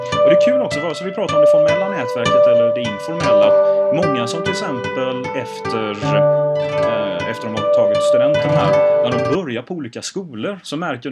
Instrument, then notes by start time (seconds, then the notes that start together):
guzheng
Already playing: B2 B4 D5
0.12 D5
0.71 E5
1.28 D5
1.68 B4
2.25 D5
2.85 B4
3.20 G3 G4
3.42 D4
4.02 G4
4.46 B4
4.84 B4
5.24 A4
5.65 G4
6.02 D3 D4
6.55 B5
6.60 G5 A5
6.64 E5
6.69 A4 B4 D5
6.78 G4
6.83 E4
7.20 B4
7.57 D5
7.95 D5
8.34 B4
8.39 B2
8.44 D3
8.49 E3 G3
8.55 A3 B3
8.60 D4 E4
8.67 G4
8.73 A4
9.11 G4
9.18 G4
9.25 G4